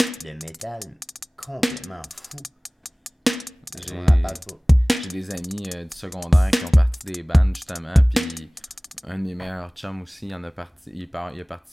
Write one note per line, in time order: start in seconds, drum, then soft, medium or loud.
0.00 snare loud
0.00 closed hi-hat soft
0.07 closed hi-hat medium
0.14 closed hi-hat medium
0.20 closed hi-hat medium
0.41 closed hi-hat medium
0.48 closed hi-hat soft
0.54 closed hi-hat soft
0.61 closed hi-hat medium
0.82 closed hi-hat medium
1.02 closed hi-hat medium
1.09 closed hi-hat medium
1.16 closed hi-hat soft
1.22 closed hi-hat medium
1.43 closed hi-hat medium
1.63 snare loud
1.63 closed hi-hat soft
1.70 closed hi-hat medium
1.77 closed hi-hat medium
1.84 closed hi-hat medium
2.04 closed hi-hat medium
2.11 closed hi-hat medium
2.18 closed hi-hat soft
2.24 closed hi-hat soft
2.31 closed hi-hat soft
2.38 closed hi-hat soft
2.45 closed hi-hat medium
2.65 closed hi-hat medium
2.86 closed hi-hat medium
3.06 closed hi-hat medium
3.27 snare loud
3.27 closed hi-hat medium
3.33 closed hi-hat medium
3.40 closed hi-hat medium
3.47 closed hi-hat medium
3.67 closed hi-hat medium
3.72 closed hi-hat medium
3.78 closed hi-hat soft
3.83 closed hi-hat soft
3.88 closed hi-hat medium
4.08 kick loud
4.08 closed hi-hat medium
4.29 closed hi-hat medium
4.35 closed hi-hat medium
4.42 closed hi-hat soft
4.49 closed hi-hat medium
4.69 kick medium
4.69 closed hi-hat medium
4.90 snare loud
4.90 closed hi-hat soft
4.97 closed hi-hat medium
5.03 closed hi-hat medium
5.10 closed hi-hat medium
5.31 closed hi-hat medium
5.37 closed hi-hat medium
5.44 closed hi-hat soft
5.51 closed hi-hat soft
5.58 closed hi-hat soft
5.65 closed hi-hat soft
5.71 closed hi-hat medium
5.92 closed hi-hat medium
6.12 closed hi-hat soft
6.22 closed hi-hat medium
6.33 kick medium
6.33 open hi-hat medium
6.53 snare loud
6.53 closed hi-hat soft
6.60 closed hi-hat medium
6.67 closed hi-hat medium
6.74 kick medium
6.74 closed hi-hat medium
6.94 closed hi-hat medium
7.01 closed hi-hat soft
7.08 closed hi-hat soft
7.14 closed hi-hat medium
7.35 kick loud
7.35 closed hi-hat medium
7.55 closed hi-hat medium
7.62 closed hi-hat medium
7.69 closed hi-hat soft
7.76 closed hi-hat medium
7.96 kick medium
7.96 closed hi-hat medium
8.16 snare loud
8.16 closed hi-hat soft
8.23 closed hi-hat medium
8.30 closed hi-hat medium
8.37 closed hi-hat medium
8.57 closed hi-hat medium
8.64 closed hi-hat medium
8.71 closed hi-hat soft
8.78 closed hi-hat soft
8.84 closed hi-hat soft
8.91 closed hi-hat soft
8.98 closed hi-hat medium